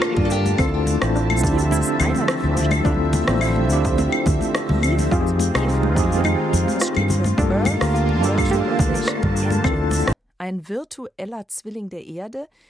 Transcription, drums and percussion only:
0.02 cross-stick medium
0.02 claves medium
0.02 shaker soft
0.17 kick medium
0.17 low conga medium
0.31 shaker medium
0.46 high conga medium
0.46 shaker soft
0.58 kick loud
0.58 claves medium
0.58 shaker soft
0.87 high conga medium
0.87 shaker medium
1.02 cross-stick medium
1.02 shaker soft
1.16 shaker soft
1.30 high conga medium
1.30 claves medium
1.44 kick loud
1.44 shaker medium
1.59 shaker soft
1.71 high conga medium
1.71 shaker soft
2.00 claves medium
2.00 shaker medium
2.14 high conga medium
2.14 shaker soft
2.28 cross-stick medium
2.28 shaker soft
2.57 low conga medium
2.57 shaker medium
2.71 high conga medium
2.71 claves medium
2.71 shaker soft
2.85 kick loud
2.85 shaker soft
3.13 high conga loud
3.13 low conga medium
3.13 shaker medium
3.28 cross-stick medium
3.28 shaker soft
3.41 claves medium
3.41 shaker soft
3.56 high conga medium
3.70 shaker medium
3.85 kick loud
3.85 shaker soft
3.98 high conga medium
3.98 shaker soft
4.12 claves medium
4.26 kick loud
4.26 low conga medium
4.26 shaker medium
4.41 high conga medium
4.41 shaker soft
4.55 cross-stick medium
4.55 shaker soft
4.69 low conga medium
4.83 claves medium
4.83 shaker medium
4.99 high conga medium
4.99 shaker soft
5.11 kick loud
5.11 shaker soft
5.39 high conga loud
5.39 shaker medium
5.55 cross-stick medium
5.55 claves medium
5.55 shaker soft
5.69 shaker soft
5.83 high conga medium
5.96 kick loud
5.96 shaker medium
6.12 shaker soft
6.24 high conga medium
6.24 claves medium
6.24 shaker soft
6.54 shaker medium
6.68 high conga medium
6.68 shaker soft
6.81 cross-stick medium
6.81 shaker soft
6.96 claves medium
7.10 low conga medium
7.10 shaker medium
7.24 high conga medium
7.24 shaker soft
7.38 kick loud
7.38 shaker soft
7.65 high conga loud
7.65 low conga medium
7.65 claves medium
7.65 shaker medium
7.81 cross-stick medium
7.81 shaker soft
7.95 shaker soft
8.09 high conga medium
8.24 shaker medium
8.38 kick loud
8.38 claves medium
8.38 shaker soft
8.50 high conga loud
8.50 shaker soft
8.79 kick loud
8.79 low conga medium
8.79 shaker medium
8.94 high conga medium
8.94 shaker soft
9.08 cross-stick medium
9.08 claves medium
9.08 shaker soft
9.23 kick medium
9.23 low conga medium
9.37 shaker medium
9.50 high conga medium
9.50 shaker soft
9.64 kick loud
9.64 claves medium
9.64 shaker soft
9.91 high conga medium
9.91 shaker medium
10.08 cross-stick medium
10.08 shaker soft

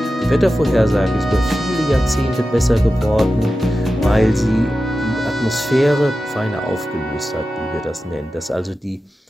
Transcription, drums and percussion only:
0.03 closed hi-hat soft
0.03 shaker medium
0.22 closed hi-hat medium
0.22 shaker medium
0.47 closed hi-hat soft
0.47 shaker medium
0.65 closed hi-hat medium
0.65 shaker medium
0.90 snare soft
0.90 closed hi-hat medium
0.90 shaker soft
1.06 closed hi-hat medium
1.31 kick medium
1.31 closed hi-hat medium
1.31 shaker medium
1.49 finger snap medium
1.49 snare loud
1.49 closed hi-hat medium
1.49 shaker medium
1.73 closed hi-hat soft
1.73 shaker soft
1.90 kick medium
1.90 closed hi-hat medium
1.90 shaker soft
2.14 closed hi-hat soft
2.14 shaker medium
2.33 closed hi-hat medium
2.33 shaker medium
2.58 kick loud
2.58 closed hi-hat soft
2.58 shaker soft
2.76 kick medium
2.76 closed hi-hat medium
2.76 shaker medium
3.01 closed hi-hat medium
3.01 shaker medium
3.19 finger snap medium
3.19 snare medium
3.19 closed hi-hat medium
3.19 shaker medium
3.42 snare medium
3.42 closed hi-hat soft
3.42 shaker medium
3.60 snare loud
3.60 open hi-hat medium
3.60 shaker medium
3.85 snare loud
3.85 closed hi-hat soft
3.85 shaker medium
4.02 kick loud
4.02 crash medium
4.02 shaker medium

